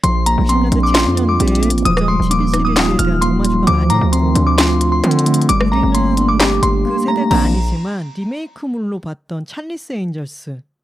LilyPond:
<<
  \new Staff \with { instrumentName = "Synth bell" } { \time 4/4 \key bes \major \tempo 4 = 132 c'''8 bes''8 c'''8. d'''16 c'''8. d'''4~ d'''16 | ees'''8 c'''8 d'''8. ees'''8. f'''8 c'''4 | d'''8 bes''8 c'''8. d'''16 c'''8. c'''4~ c'''16 | d'''8 bes''8 c'''8. d'''8. c'''4 bes''8 |
bes''8 r2. r8 | }
  \new Staff \with { instrumentName = "Tine electric piano" } { \time 4/4 \key bes \major f8 bes8 c'8 d'8 f'4 c'8 bes8 | f8 g8 bes8 ees'8 f'4 bes8 g8 | f8 a8 c'8 d'8 f'4 c'8 a8 | g8 a8 bes8 d'8 g'4 bes8 a8 |
<f bes c' d'>8 r2. r8 | }
  \new Staff \with { instrumentName = "808-style bass" } { \clef bass \time 4/4 \key bes \major bes,,8. bes,,8. bes,,8. f,8. bes,,8. a,,16 | ees,,8. ees,,4.~ ees,,16 ees,,4. | d,8 a,16 d,8. d,4. d4 | g,,8 bes,,16 g,,4.~ g,,16 g,,8 r4 |
bes,,4 r2. | }
  \new DrumStaff \with { instrumentName = "Drums" } \drummode { \time 4/4 hh8 hh8 hh8 hh8 <hc hh sn>8 hh8 \tuplet 3/2 { hh16 hh16 hh16 hh16 hh16 hh16 } | hh16 ss8. hh8 <hh ss>8 <hc hh sn>8 hh8 hh8 hh8 | hh8 hh8 hh8 hh8 <hc hh sn>8 hh8 \tuplet 3/2 { hh16 hh16 hh16 hh16 hh16 hh16 } | hh16 ss8. hh8 hh8 <hc hh sn>8 hh8 r4 |
cymc4 r4 r4 r4 | }
>>